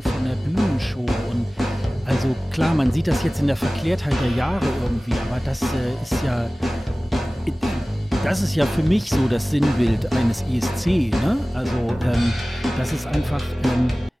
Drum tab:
CC |----------------|----------------|x---------------|----------------|
RD |----------------|----------------|----------------|----------------|
HH |o---o---o---o---|o---o---o---o---|----o---o---o---|o---o---o---o---|
SD |o---o---o---o---|o---o---o---o---|o---o---o---o---|o---o---o---o---|
T2 |----------------|----------------|----------------|----------------|
FT |----------------|----------------|----------------|----------------|
BD |o-----o-o-----o-|------o-o-------|o-----o-o-------|o-----o-o-------|

CC |----------------|----------------|x---------------|
RD |----------------|----------------|--x-x-x-x-x-x-x-|
HH |o---o---o---o---|o---o---o-------|----------------|
SD |o---o---o---o---|o---o---o---o---|----o-------o---|
T2 |----------------|--------------o-|----------------|
FT |----------------|---------------o|----------------|
BD |o-----o-o-----o-|------o-o-------|o-------o-----o-|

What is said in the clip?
von der Bühnenshow und also klar, man sieht das jetzt in der Verklärtheit der Jahre irgendwie, aber das äh, ist ja das ist ja für mich so das Sinnbild eines ESC, ne? Also ähm, das ist einfach, ähm,